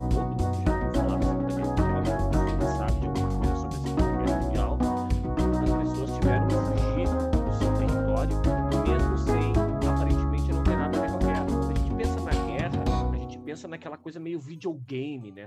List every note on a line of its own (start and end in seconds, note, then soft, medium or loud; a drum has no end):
0.00 0.36 B1 medium
0.00 0.70 B3 loud
0.00 0.63 D#4 medium
0.11 0.29 B3 medium
0.11 0.29 D#4 medium
0.11 0.29 F#4 medium
0.11 kick loud
0.11 closed hi-hat medium
0.38 0.78 F#2 loud
0.38 0.64 B3 medium
0.38 0.65 D#4 medium
0.38 0.64 F#4 medium
0.38 closed hi-hat medium
0.53 closed hi-hat medium
0.66 0.93 F#3 medium
0.66 0.95 D#4 loud
0.66 kick loud
0.66 closed hi-hat medium
0.81 0.94 B1 medium
0.81 0.89 B3 medium
0.81 0.89 D#4 medium
0.81 0.89 F#4 medium
0.94 1.74 B1 loud
0.94 1.11 B3 medium
0.94 1.00 C#4 loud
0.94 1.11 D#4 medium
0.94 1.02 E4 medium
0.94 1.12 F#4 medium
0.94 cross-stick medium
0.94 closed hi-hat medium
1.02 1.07 C#4 medium
1.08 1.16 C#4 medium
1.08 closed hi-hat medium
1.17 1.46 B3 medium
1.17 1.23 C#4 medium
1.17 1.46 D#4 medium
1.21 1.31 C#4 medium
1.21 1.47 F#4 medium
1.21 kick medium
1.21 closed hi-hat medium
1.32 1.39 C#4 medium
1.40 1.46 C#4 medium
1.47 1.54 C#4 medium
1.47 closed hi-hat medium
1.57 1.63 C#4 medium
1.62 1.77 B3 medium
1.62 1.71 C#4 medium
1.62 1.77 D#4 medium
1.62 1.77 G#4 medium
1.62 closed hi-hat medium
1.77 2.16 F#1 loud
1.77 2.04 F#3 medium
1.77 2.07 D#4 loud
1.77 kick loud
1.77 closed hi-hat medium
1.89 1.99 A#3 medium
1.89 1.99 C#4 medium
1.89 1.99 F#4 medium
2.04 2.22 A#3 medium
2.04 2.22 C#4 medium
2.04 2.35 C#4 loud
2.04 2.32 E4 medium
2.04 2.22 F#4 medium
2.04 cross-stick medium
2.04 closed hi-hat medium
2.19 2.57 F#1 medium
2.19 closed hi-hat medium
2.31 2.60 F#3 medium
2.31 2.49 A#3 medium
2.31 2.50 C#4 medium
2.31 2.59 D#4 loud
2.31 2.50 F#4 medium
2.31 kick medium
2.31 closed hi-hat medium
2.47 cross-stick medium
2.59 2.99 C#2 loud
2.59 2.85 A#3 medium
2.59 2.85 C#4 medium
2.59 3.40 C#4 medium
2.59 3.41 E4 medium
2.59 2.86 F#4 medium
2.59 closed hi-hat medium
2.75 closed hi-hat medium
2.88 kick loud
2.88 closed hi-hat medium
3.01 3.15 F#1 medium
3.01 3.10 A#3 medium
3.01 3.11 C#4 medium
3.01 3.11 F#4 medium
3.15 3.42 F#1 loud
3.15 3.33 A#3 medium
3.15 3.33 C#4 medium
3.15 3.33 F#4 medium
3.15 cross-stick medium
3.15 closed hi-hat medium
3.30 closed hi-hat medium
3.42 3.69 D#2 loud
3.42 3.68 A#3 medium
3.42 3.69 C#4 medium
3.42 3.69 F#4 loud
3.42 kick medium
3.42 closed hi-hat medium
3.71 3.97 C#2 medium
3.71 closed hi-hat medium
3.84 3.99 A#3 medium
3.84 3.99 C#4 medium
3.84 3.99 F#4 medium
3.84 cross-stick medium
3.84 closed hi-hat medium
3.97 4.38 B1 loud
3.97 4.25 F#3 medium
3.97 4.27 D#4 loud
3.97 kick loud
3.97 closed hi-hat medium
4.12 4.21 B3 medium
4.12 4.22 D#4 medium
4.12 4.22 F#4 medium
4.25 4.44 B3 medium
4.25 4.84 C#4 loud
4.25 4.44 D#4 medium
4.25 4.79 E4 medium
4.25 4.45 F#4 medium
4.25 cross-stick medium
4.25 closed hi-hat medium
4.40 4.79 B1 medium
4.40 closed hi-hat medium
4.54 4.72 B3 medium
4.54 4.72 D#4 medium
4.54 4.72 F#4 medium
4.54 kick loud
4.54 closed hi-hat medium
4.80 5.21 F#2 medium
4.80 5.33 B3 medium
4.80 5.08 B3 medium
4.80 5.08 D#4 medium
4.80 5.34 D#4 medium
4.80 5.08 F#4 medium
4.80 closed hi-hat loud
4.97 closed hi-hat medium
5.10 kick loud
5.10 closed hi-hat medium
5.24 5.37 B1 medium
5.24 5.33 B3 medium
5.24 5.33 D#4 medium
5.24 5.33 F#4 medium
5.37 6.17 B1 loud
5.37 5.46 F#3 medium
5.37 5.55 B3 medium
5.37 5.45 D#4 loud
5.37 5.56 D#4 medium
5.37 5.56 F#4 medium
5.37 cross-stick medium
5.37 closed hi-hat medium
5.46 5.51 D#4 medium
5.52 5.59 D#4 medium
5.52 closed hi-hat medium
5.61 5.66 D#4 medium
5.65 5.91 B3 medium
5.65 5.91 D#4 medium
5.65 5.74 D#4 medium
5.65 5.92 F#4 medium
5.65 kick loud
5.65 closed hi-hat medium
5.76 5.82 D#4 medium
5.83 5.90 D#4 medium
5.94 closed hi-hat medium
6.07 6.21 B3 medium
6.07 6.22 D#4 medium
6.07 6.22 F#4 medium
6.07 closed hi-hat medium
6.22 6.60 G#1 loud
6.22 6.35 F#3 loud
6.22 6.37 C#4 loud
6.22 kick loud
6.22 closed hi-hat medium
6.35 6.44 C4 medium
6.35 6.44 D#4 medium
6.35 6.44 G#4 medium
6.48 6.66 C4 medium
6.48 6.66 D#4 medium
6.48 6.58 D#4 medium
6.48 6.66 G#4 medium
6.48 cross-stick medium
6.48 closed hi-hat medium
6.52 6.59 C4 loud
6.60 7.01 G#1 medium
6.60 6.66 C4 medium
6.65 6.74 C4 medium
6.65 closed hi-hat medium
6.75 6.80 C4 medium
6.75 6.94 C4 medium
6.75 6.94 D#4 medium
6.75 6.94 G#4 medium
6.75 kick loud
6.75 closed hi-hat medium
6.81 6.88 C4 medium
6.89 6.95 C4 medium
6.97 7.02 C4 medium
7.04 7.44 D#2 medium
7.04 7.11 C4 medium
7.04 7.29 C4 medium
7.04 7.30 D#4 medium
7.04 7.30 G#4 medium
7.04 closed hi-hat medium
7.12 7.19 C4 medium
7.20 7.27 C4 medium
7.20 closed hi-hat medium
7.33 7.59 A#3 loud
7.33 7.59 D#4 medium
7.33 kick loud
7.33 closed hi-hat medium
7.46 7.59 G#1 medium
7.46 7.55 C4 medium
7.46 7.55 D#4 medium
7.46 7.55 G#4 medium
7.60 8.40 G#1 loud
7.60 7.77 C4 medium
7.60 7.68 C4 medium
7.60 7.77 D#4 medium
7.60 7.68 D#4 medium
7.60 7.78 G#4 medium
7.60 cross-stick loud
7.60 closed hi-hat medium
7.70 7.76 C4 medium
7.75 closed hi-hat medium
7.79 7.85 C4 medium
7.86 7.91 C4 medium
7.86 8.12 C4 medium
7.86 8.13 D#4 medium
7.86 8.13 A#4 medium
7.86 kick loud
7.86 closed hi-hat medium
7.92 7.98 C4 medium
8.00 8.06 C4 medium
8.08 8.14 C4 medium
8.16 closed hi-hat medium
8.29 8.43 C4 medium
8.29 8.44 D#4 medium
8.29 8.44 G#4 medium
8.29 closed hi-hat medium
8.44 8.82 C#2 loud
8.44 8.71 C#4 loud
8.44 8.70 E4 medium
8.44 kick loud
8.44 closed hi-hat medium
8.57 8.66 C#4 medium
8.57 8.66 E4 medium
8.57 8.66 G#4 medium
8.69 8.85 G#3 medium
8.69 8.87 C#4 medium
8.69 8.88 E4 medium
8.69 8.88 G#4 medium
8.69 cross-stick medium
8.69 closed hi-hat medium
8.73 8.87 E4 medium
8.85 9.23 C#2 medium
8.85 9.25 A#3 medium
8.85 9.29 F#4 loud
8.85 closed hi-hat medium
8.98 9.16 C#4 medium
8.98 9.16 E4 medium
8.98 9.16 G#4 medium
8.98 kick medium
8.98 closed hi-hat medium
9.26 9.65 G#1 loud
9.26 9.41 B3 medium
9.26 9.51 C#4 medium
9.26 9.52 E4 medium
9.26 9.52 G#4 medium
9.26 9.41 G#4 loud
9.26 closed hi-hat loud
9.41 closed hi-hat medium
9.54 9.82 G#3 medium
9.54 9.84 E4 loud
9.54 kick loud
9.54 closed hi-hat medium
9.68 9.81 C#2 medium
9.68 9.76 C#4 medium
9.68 9.77 E4 medium
9.68 9.77 G#4 medium
9.81 10.61 C#2 loud
9.81 9.99 C#4 medium
9.81 10.34 C#4 medium
9.81 9.99 E4 medium
9.81 10.35 E4 medium
9.81 9.99 G#4 medium
9.81 cross-stick medium
9.81 closed hi-hat loud
9.96 closed hi-hat medium
10.09 10.34 C#4 medium
10.09 10.34 E4 medium
10.09 10.35 G#4 medium
10.09 kick medium
10.09 closed hi-hat medium
10.38 closed hi-hat medium
10.50 10.65 C#4 medium
10.50 10.65 E4 medium
10.50 10.65 G#4 medium
10.50 closed hi-hat medium
10.65 11.03 F#2 loud
10.65 10.92 F#3 medium
10.65 10.95 D#4 loud
10.65 kick loud
10.65 closed hi-hat medium
10.78 10.87 A#3 medium
10.78 10.87 C#4 medium
10.78 10.88 F#4 medium
10.91 11.09 A#3 medium
10.91 11.09 C#4 medium
10.91 11.10 F#4 medium
10.91 cross-stick medium
10.91 closed hi-hat medium
10.95 11.22 C#4 loud
10.95 11.20 E4 medium
11.07 11.45 F#2 medium
11.07 closed hi-hat medium
11.20 11.47 F#3 medium
11.20 11.37 A#3 medium
11.20 11.37 C#4 medium
11.20 11.49 C#4 loud
11.20 11.37 F#4 medium
11.20 kick loud
11.20 closed hi-hat medium
11.35 cross-stick medium
11.47 11.86 C#2 medium
11.47 11.73 A#3 medium
11.47 11.73 C#4 medium
11.47 12.55 C#4 medium
11.47 11.73 G#4 medium
11.47 closed hi-hat medium
11.51 12.57 A#3 medium
11.62 closed hi-hat medium
11.76 kick loud
11.76 closed hi-hat medium
11.90 12.02 F#2 medium
11.90 11.98 A#3 medium
11.90 11.98 C#4 medium
11.90 11.99 F#4 medium
12.03 12.28 E2 medium
12.03 12.20 A#3 medium
12.03 12.21 C#4 medium
12.03 12.21 F#4 medium
12.03 cross-stick medium
12.03 closed hi-hat medium
12.18 closed hi-hat medium
12.31 12.56 D#2 medium
12.31 12.56 A#3 loud
12.31 12.57 C#4 medium
12.31 12.57 F#4 loud
12.31 kick medium
12.31 snare medium
12.58 12.83 C#2 medium
12.58 mid tom loud
12.72 12.86 A#3 medium
12.72 12.86 C#4 medium
12.72 12.86 F#4 medium
12.72 floor tom loud
12.86 13.12 B1 loud
12.86 13.12 B3 medium
12.86 13.13 B3 medium
12.86 13.13 D#4 medium
12.86 13.13 F#4 medium
12.86 kick loud
12.86 crash loud